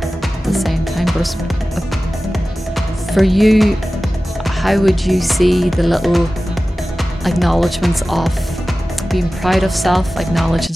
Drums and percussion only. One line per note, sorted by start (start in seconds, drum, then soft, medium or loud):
0.02 open hi-hat loud
0.02 percussion blips medium
0.13 closed hi-hat medium
0.23 kick loud
0.23 clap loud
0.23 closed hi-hat loud
0.34 closed hi-hat medium
0.34 percussion blips soft
0.45 open hi-hat medium
0.55 closed hi-hat medium
0.55 percussion blips soft
0.66 kick loud
0.66 closed hi-hat loud
0.66 percussion blips soft
0.76 closed hi-hat medium
0.87 open hi-hat loud
0.87 percussion blips medium
0.97 closed hi-hat medium
1.08 kick loud
1.08 clap loud
1.08 closed hi-hat medium
1.18 closed hi-hat medium
1.18 percussion blips soft
1.29 open hi-hat medium
1.40 closed hi-hat medium
1.40 percussion blips soft
1.50 kick loud
1.50 closed hi-hat medium
1.61 closed hi-hat medium
1.61 percussion blips medium
1.71 open hi-hat loud
1.82 closed hi-hat medium
1.92 kick loud
1.92 clap loud
1.92 closed hi-hat loud
1.92 percussion blips soft
2.03 closed hi-hat medium
2.13 open hi-hat medium
2.13 percussion blips soft
2.24 closed hi-hat medium
2.35 kick loud
2.35 closed hi-hat loud
2.35 percussion blips medium
2.45 closed hi-hat medium
2.56 open hi-hat loud
2.66 closed hi-hat medium
2.66 percussion blips soft
2.77 kick loud
2.77 clap loud
2.77 closed hi-hat medium
2.87 closed hi-hat medium
2.87 percussion blips soft
2.98 open hi-hat loud
3.09 closed hi-hat medium
3.09 percussion blips medium
3.19 kick loud
3.19 closed hi-hat medium
3.30 closed hi-hat medium
3.40 open hi-hat loud
3.40 percussion blips soft
3.51 closed hi-hat medium
3.61 kick loud
3.61 clap loud
3.61 closed hi-hat medium
3.61 percussion blips soft
3.72 closed hi-hat medium
3.83 open hi-hat loud
3.83 percussion blips medium
3.93 closed hi-hat medium
4.04 kick loud
4.04 closed hi-hat medium
4.14 closed hi-hat medium
4.14 percussion blips soft
4.25 open hi-hat loud
4.35 closed hi-hat medium
4.35 percussion blips soft
4.46 kick loud
4.46 clap loud
4.46 closed hi-hat medium
4.56 closed hi-hat medium
4.56 percussion blips medium
4.67 open hi-hat loud
4.78 closed hi-hat medium
4.88 kick loud
4.88 closed hi-hat medium
4.88 percussion blips soft
4.99 closed hi-hat medium
5.09 open hi-hat loud
5.09 percussion blips soft
5.20 closed hi-hat medium
5.30 kick loud
5.30 clap loud
5.30 closed hi-hat medium
5.30 percussion blips medium
5.41 closed hi-hat medium
5.52 open hi-hat loud
5.62 closed hi-hat medium
5.62 percussion blips soft
5.73 kick loud
5.73 closed hi-hat medium
5.83 closed hi-hat medium
5.83 percussion blips soft
5.94 open hi-hat loud
6.04 closed hi-hat medium
6.04 percussion blips medium
6.15 kick loud
6.15 clap loud
6.15 closed hi-hat medium
6.25 closed hi-hat soft
6.36 open hi-hat loud
6.36 percussion blips soft
6.47 closed hi-hat medium
6.57 kick loud
6.57 closed hi-hat medium
6.57 percussion blips soft
6.68 closed hi-hat medium
6.78 open hi-hat loud
6.78 percussion blips medium
6.89 closed hi-hat medium
6.99 kick loud
6.99 clap loud
6.99 closed hi-hat medium
7.10 closed hi-hat medium
7.10 percussion blips soft
7.21 open hi-hat loud
7.31 closed hi-hat medium
7.31 percussion blips soft
7.42 kick loud
7.42 closed hi-hat medium
7.42 percussion blips soft
7.52 closed hi-hat medium
7.63 open hi-hat loud
7.63 percussion blips medium
7.73 closed hi-hat medium
7.84 kick loud
7.84 clap loud
7.84 closed hi-hat medium
7.95 closed hi-hat medium
7.95 percussion blips soft
8.05 open hi-hat loud
8.16 closed hi-hat soft
8.16 percussion blips soft
8.26 kick loud
8.26 closed hi-hat medium
8.37 closed hi-hat medium
8.37 percussion blips medium
8.47 open hi-hat loud
8.58 closed hi-hat medium
8.68 kick loud
8.68 clap loud
8.68 closed hi-hat medium
8.68 percussion blips soft
8.79 closed hi-hat medium
8.90 open hi-hat medium
8.90 percussion blips soft
9.00 closed hi-hat medium
9.11 kick loud
9.11 closed hi-hat medium
9.11 percussion blips medium
9.21 closed hi-hat medium
9.32 open hi-hat loud
9.42 closed hi-hat medium
9.42 percussion blips soft
9.53 kick loud
9.53 clap loud
9.53 closed hi-hat medium
9.63 closed hi-hat medium
9.63 percussion blips soft
9.74 open hi-hat medium
9.85 closed hi-hat medium
9.85 percussion blips medium
9.95 kick loud
9.95 closed hi-hat medium
10.06 closed hi-hat medium
10.16 open hi-hat loud
10.16 percussion blips soft
10.27 closed hi-hat medium
10.37 kick loud
10.37 clap loud
10.37 closed hi-hat medium
10.37 percussion blips soft
10.48 closed hi-hat medium
10.59 open hi-hat medium
10.59 percussion blips medium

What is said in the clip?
at the mm. same time. But it's, uh, for you, how would you see the little acknowledgements of being proud of self, acknowledging